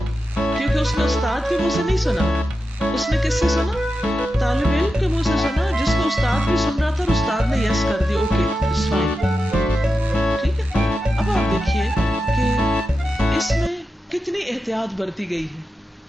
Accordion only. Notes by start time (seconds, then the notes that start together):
0.38 C#5
0.54 E5
0.68 C#5
0.84 B4
0.99 B4
1.14 A4
1.29 B4
1.43 C#5
1.75 A4
2.05 B4
2.19 C#5
2.81 C#5
2.97 E5
3.12 C#5
3.29 B4
3.59 A4
3.75 B4
4.05 A4
4.19 B4
4.35 C#5
5.38 E5 F#5
5.42 G5
5.56 C#5 A5
5.72 E5 C6
5.87 E5 C#6
7.10 A5
7.35 F5
7.40 F#5
7.51 D#5
7.55 E5
7.85 C#5
8.01 C#5
8.15 A4
9.18 A4 F5
9.23 F#5
9.37 A4 F#5
9.52 C5 E5
9.68 C5 E5
9.83 E4 C#5
9.98 E4 C#5
10.11 C5
10.15 C#5
10.71 F#5
10.76 G5
10.90 A5
11.02 F#5
11.06 G5
11.21 A5
11.35 G5
11.50 A5
11.60 F#5
11.65 G5
11.80 A5
11.91 G#5 A5
12.99 F5
13.04 F#5
13.50 E5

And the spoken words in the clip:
کیونکہ اس نے استاد کے منہ سے نہیں سنا۔ اس نے کس سے سنا؟ طالب علم کے منہ سے سنا، جس کو استاد بھی سن رہا تھا اور استاد نے یس کر دی اوکے اٹس فائن ٹھیک ہے؟ اب آپ دیکھیے کہ اس میں کتنی احتیاط برتی گئی ہے۔